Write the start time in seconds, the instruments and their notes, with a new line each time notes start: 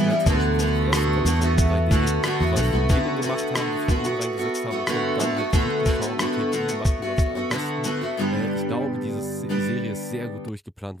0.10 steel-string acoustic guitar E3 G3 B3 E4
0.26 fingered electric bass D2, steel-string acoustic guitar D3 A3 B3 F#4, kick, shaker
0.59 steel-string acoustic guitar D3 A3 B3 F#4, shaker
0.93 steel-string acoustic guitar D3 A3 B3 F#4, cross-stick, shaker
1.25 fingered electric bass E2, steel-string acoustic guitar D3 A3 B3 F#4, shaker
1.41 steel-string acoustic guitar A3 B3 F#4, shaker
1.58 kick, shaker
1.91 fingered electric bass D2, steel-string acoustic guitar D3 A3 B3 F#4, kick, shaker
2.07 shaker
2.24 steel-string acoustic guitar D3 A3 B3 F#4, cross-stick, shaker
2.40 fingered electric bass E2, steel-string acoustic guitar A3 B3 F#4
2.56 fingered electric bass B1, steel-string acoustic guitar D3 A3 B3 F#4, shaker
2.73 fingered electric bass C2, steel-string acoustic guitar A3 B3 F#4
2.89 steel-string acoustic guitar D3 A3 B3 F#4, kick, shaker
3.22 steel-string acoustic guitar D3 A3 B3 F#4, shaker
3.38 shaker
3.55 steel-string acoustic guitar D3 A3 B3 F#4, cross-stick, shaker
3.88 steel-string acoustic guitar D3 A3 B3 F#4, kick, shaker
4.04 steel-string acoustic guitar A3 B3 F#4, shaker
4.21 shaker
4.38 steel-string acoustic guitar A3 B3 F#4
4.54 shaker
4.71 steel-string acoustic guitar A3 B3 F#4
4.87 steel-string acoustic guitar D3 A3 B3 F#4, cross-stick, shaker
5.20 steel-string acoustic guitar D3 A3 B3 F#4, shaker
5.37 steel-string acoustic guitar A3 B3 F#4
5.53 steel-string acoustic guitar D3 A3 B3 F#4, kick, shaker
5.86 steel-string acoustic guitar D3 A3 B3 F#4, kick, shaker
6.02 shaker
6.19 steel-string acoustic guitar D3 A3 B3 F#4, cross-stick, shaker
6.52 steel-string acoustic guitar D3 A3 B3 F#4, shaker
6.69 steel-string acoustic guitar A3 B3 F#4, shaker
6.85 kick, shaker
7.02 steel-string acoustic guitar A3 B3 F#4
7.18 kick, shaker
7.35 steel-string acoustic guitar A3 B3 F#4
7.51 steel-string acoustic guitar D3 A3 B3 F#4, cross-stick, shaker
7.84 steel-string acoustic guitar D3 A3 B3 F#4, shaker
8.01 steel-string acoustic guitar A3 B3 F#4
8.17 steel-string acoustic guitar G2 D3 G3 B3 D4 G4
9.49 steel-string acoustic guitar G3 B3 D4 G4